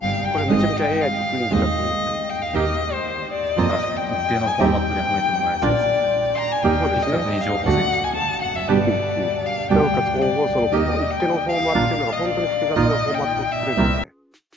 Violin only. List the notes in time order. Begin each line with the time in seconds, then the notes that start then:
Already playing: F5
0.24 G5
0.37 F5
0.50 D#5
0.76 G5
1.01 F5
1.52 D#5
2.29 G5
2.42 F5
2.55 D#5
2.93 C5
3.32 D5
3.58 D#5
3.96 G5
4.09 G5
4.47 G#5
4.59 G5
5.62 D5
6.35 A#5 C6
6.51 G#5
6.63 G5
7.02 D#5
7.41 F5
7.66 F#5
8.04 G#5
8.16 A5
8.42 F#5
8.55 E5
8.68 D5
9.46 F5
9.71 G5
10.21 D5
10.72 D#5
11.10 G5
11.48 F5
12.12 D#5
12.25 D5
12.75 D#5
13.14 G5
13.52 E5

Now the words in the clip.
これめちゃめちゃ AI 得意だと思いません？確かに、一定のフォーマットにはめてもらえさえすれば、そうですね的確。に情報整理してくれますよね。うんうん。なおかつ今後、その一定のフォーマットっていうのが本当に複雑なフォーマットを作れるので、